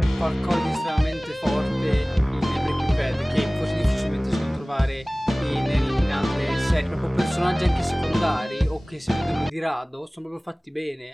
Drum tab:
CC |x-------|--------|--------|--------|
HH |--o-o-o-|o-o-o-o-|o-o-o-o-|o-o-o-o-|
SD |--oo--o-|--o---o-|--o---o-|--o---o-|
BD |o---o---|oo--o---|o---o---|oo--o---|

CC |--------|
HH |o-o-o-o-|
SD |--o---o-|
BD |o---o---|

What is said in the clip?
qualcosa di estremamente forte in Breaking Bad, che forse difficilmente si possono trovare in, in altre serie. Proprio personaggi anche secondari o che si vedono di rado, sono proprio fatti bene.